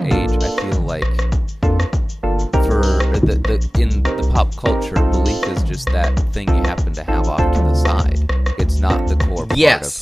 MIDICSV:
0, 0, Header, 1, 4, 480
1, 0, Start_track
1, 0, Key_signature, -2, "major"
1, 0, Tempo, 606061
1, 89, Time_signature, 4, 2, 24, 8
1, 7561, End_track
2, 0, Start_track
2, 0, Title_t, "Synth keys"
2, 0, Program_c, 0, 88
2, 86, Note_on_c, 0, 58, 95
2, 88, Note_on_c, 0, 62, 88
2, 89, Note_on_c, 0, 65, 86
2, 91, Note_on_c, 0, 69, 108
2, 533, Note_off_c, 0, 58, 0
2, 534, Note_off_c, 0, 62, 0
2, 534, Note_off_c, 0, 65, 0
2, 535, Note_off_c, 0, 69, 0
2, 1288, Note_on_c, 0, 58, 81
2, 1290, Note_on_c, 0, 62, 75
2, 1291, Note_on_c, 0, 65, 74
2, 1292, Note_on_c, 0, 69, 86
2, 1432, Note_off_c, 0, 58, 0
2, 1433, Note_off_c, 0, 62, 0
2, 1434, Note_off_c, 0, 65, 0
2, 1434, Note_off_c, 0, 69, 0
2, 1767, Note_on_c, 0, 58, 80
2, 1769, Note_on_c, 0, 62, 70
2, 1770, Note_on_c, 0, 65, 73
2, 1771, Note_on_c, 0, 69, 83
2, 1911, Note_off_c, 0, 58, 0
2, 1912, Note_off_c, 0, 62, 0
2, 1913, Note_off_c, 0, 65, 0
2, 1914, Note_off_c, 0, 69, 0
2, 2007, Note_on_c, 0, 60, 96
2, 2009, Note_on_c, 0, 63, 90
2, 2010, Note_on_c, 0, 67, 88
2, 2012, Note_on_c, 0, 70, 103
2, 2453, Note_off_c, 0, 60, 0
2, 2454, Note_off_c, 0, 63, 0
2, 2455, Note_off_c, 0, 67, 0
2, 2456, Note_off_c, 0, 70, 0
2, 3207, Note_on_c, 0, 60, 78
2, 3208, Note_on_c, 0, 63, 72
2, 3210, Note_on_c, 0, 67, 71
2, 3211, Note_on_c, 0, 70, 85
2, 3351, Note_off_c, 0, 60, 0
2, 3352, Note_off_c, 0, 63, 0
2, 3353, Note_off_c, 0, 67, 0
2, 3354, Note_off_c, 0, 70, 0
2, 3687, Note_on_c, 0, 60, 81
2, 3689, Note_on_c, 0, 63, 73
2, 3690, Note_on_c, 0, 67, 69
2, 3692, Note_on_c, 0, 70, 90
2, 3832, Note_off_c, 0, 60, 0
2, 3833, Note_off_c, 0, 63, 0
2, 3833, Note_off_c, 0, 67, 0
2, 3834, Note_off_c, 0, 70, 0
2, 3927, Note_on_c, 0, 60, 97
2, 3928, Note_on_c, 0, 63, 88
2, 3930, Note_on_c, 0, 65, 86
2, 3932, Note_on_c, 0, 69, 111
2, 4373, Note_off_c, 0, 60, 0
2, 4374, Note_off_c, 0, 63, 0
2, 4375, Note_off_c, 0, 65, 0
2, 4376, Note_off_c, 0, 69, 0
2, 5127, Note_on_c, 0, 60, 80
2, 5129, Note_on_c, 0, 63, 72
2, 5131, Note_on_c, 0, 65, 70
2, 5132, Note_on_c, 0, 69, 86
2, 5272, Note_off_c, 0, 60, 0
2, 5273, Note_off_c, 0, 63, 0
2, 5273, Note_off_c, 0, 65, 0
2, 5274, Note_off_c, 0, 69, 0
2, 5607, Note_on_c, 0, 60, 82
2, 5608, Note_on_c, 0, 63, 71
2, 5609, Note_on_c, 0, 65, 73
2, 5611, Note_on_c, 0, 69, 89
2, 5751, Note_off_c, 0, 60, 0
2, 5752, Note_off_c, 0, 63, 0
2, 5753, Note_off_c, 0, 65, 0
2, 5754, Note_off_c, 0, 69, 0
2, 5847, Note_on_c, 0, 60, 100
2, 5849, Note_on_c, 0, 62, 90
2, 5850, Note_on_c, 0, 65, 90
2, 5852, Note_on_c, 0, 69, 108
2, 6293, Note_off_c, 0, 60, 0
2, 6294, Note_off_c, 0, 62, 0
2, 6295, Note_off_c, 0, 65, 0
2, 6296, Note_off_c, 0, 69, 0
2, 7048, Note_on_c, 0, 60, 76
2, 7050, Note_on_c, 0, 62, 73
2, 7051, Note_on_c, 0, 65, 72
2, 7053, Note_on_c, 0, 69, 85
2, 7192, Note_off_c, 0, 60, 0
2, 7193, Note_off_c, 0, 62, 0
2, 7194, Note_off_c, 0, 65, 0
2, 7194, Note_off_c, 0, 69, 0
2, 7528, Note_on_c, 0, 60, 79
2, 7529, Note_on_c, 0, 62, 72
2, 7531, Note_on_c, 0, 65, 72
2, 7533, Note_on_c, 0, 69, 84
2, 7561, Note_off_c, 0, 60, 0
2, 7561, Note_off_c, 0, 62, 0
2, 7561, Note_off_c, 0, 65, 0
2, 7561, Note_off_c, 0, 69, 0
2, 7561, End_track
3, 0, Start_track
3, 0, Title_t, "Analog synth bass"
3, 0, Program_c, 1, 38
3, 89, Note_on_c, 1, 34, 108
3, 353, Note_off_c, 1, 34, 0
3, 809, Note_on_c, 1, 34, 92
3, 1073, Note_off_c, 1, 34, 0
3, 1288, Note_on_c, 1, 41, 108
3, 1459, Note_off_c, 1, 41, 0
3, 1769, Note_on_c, 1, 31, 94
3, 1939, Note_off_c, 1, 31, 0
3, 2009, Note_on_c, 1, 36, 114
3, 2697, Note_off_c, 1, 36, 0
3, 2729, Note_on_c, 1, 34, 98
3, 2899, Note_off_c, 1, 34, 0
3, 2967, Note_on_c, 1, 36, 105
3, 3232, Note_off_c, 1, 36, 0
3, 3340, Note_on_c, 1, 36, 93
3, 3511, Note_off_c, 1, 36, 0
3, 3929, Note_on_c, 1, 36, 112
3, 4193, Note_off_c, 1, 36, 0
3, 4648, Note_on_c, 1, 36, 94
3, 4913, Note_off_c, 1, 36, 0
3, 5128, Note_on_c, 1, 36, 98
3, 5299, Note_off_c, 1, 36, 0
3, 5609, Note_on_c, 1, 33, 92
3, 5779, Note_off_c, 1, 33, 0
3, 5849, Note_on_c, 1, 38, 115
3, 6537, Note_off_c, 1, 38, 0
3, 6570, Note_on_c, 1, 36, 93
3, 6740, Note_off_c, 1, 36, 0
3, 6808, Note_on_c, 1, 38, 99
3, 7073, Note_off_c, 1, 38, 0
3, 7182, Note_on_c, 1, 38, 101
3, 7352, Note_off_c, 1, 38, 0
3, 7561, End_track
4, 0, Start_track
4, 0, Title_t, "Drums"
4, 88, Note_on_c, 9, 82, 75
4, 89, Note_on_c, 9, 36, 115
4, 167, Note_off_c, 9, 82, 0
4, 168, Note_off_c, 9, 36, 0
4, 223, Note_on_c, 9, 82, 58
4, 302, Note_off_c, 9, 82, 0
4, 321, Note_on_c, 9, 46, 52
4, 401, Note_off_c, 9, 46, 0
4, 459, Note_on_c, 9, 37, 120
4, 464, Note_on_c, 9, 82, 61
4, 538, Note_off_c, 9, 37, 0
4, 543, Note_off_c, 9, 82, 0
4, 568, Note_on_c, 9, 36, 96
4, 570, Note_on_c, 9, 45, 70
4, 574, Note_on_c, 9, 82, 82
4, 647, Note_off_c, 9, 36, 0
4, 649, Note_off_c, 9, 45, 0
4, 653, Note_off_c, 9, 82, 0
4, 702, Note_on_c, 9, 82, 56
4, 781, Note_off_c, 9, 82, 0
4, 809, Note_on_c, 9, 37, 92
4, 888, Note_off_c, 9, 37, 0
4, 942, Note_on_c, 9, 37, 89
4, 942, Note_on_c, 9, 82, 57
4, 1021, Note_off_c, 9, 37, 0
4, 1021, Note_off_c, 9, 82, 0
4, 1047, Note_on_c, 9, 36, 94
4, 1047, Note_on_c, 9, 82, 73
4, 1126, Note_off_c, 9, 36, 0
4, 1126, Note_off_c, 9, 82, 0
4, 1174, Note_on_c, 9, 82, 53
4, 1253, Note_off_c, 9, 82, 0
4, 1288, Note_on_c, 9, 36, 96
4, 1293, Note_on_c, 9, 82, 50
4, 1367, Note_off_c, 9, 36, 0
4, 1373, Note_off_c, 9, 82, 0
4, 1422, Note_on_c, 9, 37, 92
4, 1426, Note_on_c, 9, 82, 56
4, 1502, Note_off_c, 9, 37, 0
4, 1505, Note_off_c, 9, 82, 0
4, 1529, Note_on_c, 9, 36, 100
4, 1532, Note_on_c, 9, 82, 73
4, 1608, Note_off_c, 9, 36, 0
4, 1611, Note_off_c, 9, 82, 0
4, 1658, Note_on_c, 9, 82, 63
4, 1737, Note_off_c, 9, 82, 0
4, 1895, Note_on_c, 9, 82, 55
4, 1975, Note_off_c, 9, 82, 0
4, 2008, Note_on_c, 9, 82, 74
4, 2009, Note_on_c, 9, 36, 119
4, 2087, Note_off_c, 9, 82, 0
4, 2088, Note_off_c, 9, 36, 0
4, 2144, Note_on_c, 9, 82, 61
4, 2223, Note_off_c, 9, 82, 0
4, 2242, Note_on_c, 9, 46, 52
4, 2321, Note_off_c, 9, 46, 0
4, 2379, Note_on_c, 9, 37, 118
4, 2383, Note_on_c, 9, 82, 59
4, 2458, Note_off_c, 9, 37, 0
4, 2463, Note_off_c, 9, 82, 0
4, 2488, Note_on_c, 9, 36, 101
4, 2490, Note_on_c, 9, 45, 69
4, 2495, Note_on_c, 9, 82, 87
4, 2568, Note_off_c, 9, 36, 0
4, 2569, Note_off_c, 9, 45, 0
4, 2574, Note_off_c, 9, 82, 0
4, 2622, Note_on_c, 9, 82, 52
4, 2701, Note_off_c, 9, 82, 0
4, 2729, Note_on_c, 9, 37, 90
4, 2809, Note_off_c, 9, 37, 0
4, 2863, Note_on_c, 9, 82, 53
4, 2942, Note_off_c, 9, 82, 0
4, 2967, Note_on_c, 9, 36, 98
4, 2968, Note_on_c, 9, 82, 67
4, 3047, Note_off_c, 9, 36, 0
4, 3047, Note_off_c, 9, 82, 0
4, 3095, Note_on_c, 9, 82, 53
4, 3174, Note_off_c, 9, 82, 0
4, 3209, Note_on_c, 9, 37, 96
4, 3214, Note_on_c, 9, 82, 50
4, 3288, Note_off_c, 9, 37, 0
4, 3293, Note_off_c, 9, 82, 0
4, 3347, Note_on_c, 9, 82, 58
4, 3426, Note_off_c, 9, 82, 0
4, 3449, Note_on_c, 9, 36, 92
4, 3453, Note_on_c, 9, 82, 72
4, 3528, Note_off_c, 9, 36, 0
4, 3532, Note_off_c, 9, 82, 0
4, 3579, Note_on_c, 9, 82, 64
4, 3659, Note_off_c, 9, 82, 0
4, 3688, Note_on_c, 9, 36, 95
4, 3689, Note_on_c, 9, 37, 97
4, 3768, Note_off_c, 9, 36, 0
4, 3768, Note_off_c, 9, 37, 0
4, 3817, Note_on_c, 9, 82, 56
4, 3896, Note_off_c, 9, 82, 0
4, 3929, Note_on_c, 9, 36, 119
4, 3929, Note_on_c, 9, 82, 75
4, 4008, Note_off_c, 9, 36, 0
4, 4008, Note_off_c, 9, 82, 0
4, 4065, Note_on_c, 9, 82, 59
4, 4144, Note_off_c, 9, 82, 0
4, 4164, Note_on_c, 9, 46, 53
4, 4243, Note_off_c, 9, 46, 0
4, 4300, Note_on_c, 9, 37, 118
4, 4305, Note_on_c, 9, 82, 58
4, 4380, Note_off_c, 9, 37, 0
4, 4384, Note_off_c, 9, 82, 0
4, 4409, Note_on_c, 9, 36, 97
4, 4411, Note_on_c, 9, 45, 71
4, 4416, Note_on_c, 9, 82, 81
4, 4488, Note_off_c, 9, 36, 0
4, 4491, Note_off_c, 9, 45, 0
4, 4495, Note_off_c, 9, 82, 0
4, 4543, Note_on_c, 9, 82, 53
4, 4622, Note_off_c, 9, 82, 0
4, 4650, Note_on_c, 9, 37, 93
4, 4729, Note_off_c, 9, 37, 0
4, 4782, Note_on_c, 9, 37, 86
4, 4782, Note_on_c, 9, 82, 53
4, 4862, Note_off_c, 9, 37, 0
4, 4862, Note_off_c, 9, 82, 0
4, 4888, Note_on_c, 9, 36, 96
4, 4888, Note_on_c, 9, 82, 68
4, 4967, Note_off_c, 9, 36, 0
4, 4967, Note_off_c, 9, 82, 0
4, 5015, Note_on_c, 9, 82, 54
4, 5095, Note_off_c, 9, 82, 0
4, 5129, Note_on_c, 9, 36, 101
4, 5134, Note_on_c, 9, 82, 49
4, 5208, Note_off_c, 9, 36, 0
4, 5213, Note_off_c, 9, 82, 0
4, 5263, Note_on_c, 9, 37, 99
4, 5267, Note_on_c, 9, 82, 55
4, 5342, Note_off_c, 9, 37, 0
4, 5346, Note_off_c, 9, 82, 0
4, 5369, Note_on_c, 9, 36, 97
4, 5372, Note_on_c, 9, 82, 74
4, 5448, Note_off_c, 9, 36, 0
4, 5451, Note_off_c, 9, 82, 0
4, 5499, Note_on_c, 9, 82, 64
4, 5578, Note_off_c, 9, 82, 0
4, 5735, Note_on_c, 9, 82, 54
4, 5815, Note_off_c, 9, 82, 0
4, 5847, Note_on_c, 9, 82, 74
4, 5849, Note_on_c, 9, 36, 118
4, 5927, Note_off_c, 9, 82, 0
4, 5928, Note_off_c, 9, 36, 0
4, 5978, Note_on_c, 9, 45, 95
4, 5983, Note_on_c, 9, 82, 60
4, 6057, Note_off_c, 9, 45, 0
4, 6062, Note_off_c, 9, 82, 0
4, 6220, Note_on_c, 9, 37, 123
4, 6224, Note_on_c, 9, 82, 59
4, 6299, Note_off_c, 9, 37, 0
4, 6303, Note_off_c, 9, 82, 0
4, 6328, Note_on_c, 9, 36, 101
4, 6334, Note_on_c, 9, 82, 82
4, 6408, Note_off_c, 9, 36, 0
4, 6413, Note_off_c, 9, 82, 0
4, 6461, Note_on_c, 9, 82, 56
4, 6540, Note_off_c, 9, 82, 0
4, 6569, Note_on_c, 9, 37, 87
4, 6648, Note_off_c, 9, 37, 0
4, 6703, Note_on_c, 9, 37, 89
4, 6703, Note_on_c, 9, 82, 56
4, 6782, Note_off_c, 9, 37, 0
4, 6782, Note_off_c, 9, 82, 0
4, 6808, Note_on_c, 9, 36, 96
4, 6808, Note_on_c, 9, 82, 67
4, 6887, Note_off_c, 9, 36, 0
4, 6887, Note_off_c, 9, 82, 0
4, 6936, Note_on_c, 9, 82, 53
4, 7015, Note_off_c, 9, 82, 0
4, 7049, Note_on_c, 9, 36, 100
4, 7050, Note_on_c, 9, 37, 90
4, 7055, Note_on_c, 9, 82, 49
4, 7128, Note_off_c, 9, 36, 0
4, 7129, Note_off_c, 9, 37, 0
4, 7134, Note_off_c, 9, 82, 0
4, 7187, Note_on_c, 9, 82, 56
4, 7266, Note_off_c, 9, 82, 0
4, 7289, Note_on_c, 9, 36, 98
4, 7289, Note_on_c, 9, 37, 93
4, 7292, Note_on_c, 9, 82, 71
4, 7368, Note_off_c, 9, 36, 0
4, 7368, Note_off_c, 9, 37, 0
4, 7371, Note_off_c, 9, 82, 0
4, 7419, Note_on_c, 9, 82, 64
4, 7498, Note_off_c, 9, 82, 0
4, 7528, Note_on_c, 9, 37, 93
4, 7529, Note_on_c, 9, 36, 92
4, 7531, Note_on_c, 9, 82, 52
4, 7561, Note_off_c, 9, 36, 0
4, 7561, Note_off_c, 9, 37, 0
4, 7561, Note_off_c, 9, 82, 0
4, 7561, End_track
0, 0, End_of_file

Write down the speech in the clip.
age. I feel like for uh, the the in the pop culture, belief is just that thing you happen to have off to the side. It's not the core part of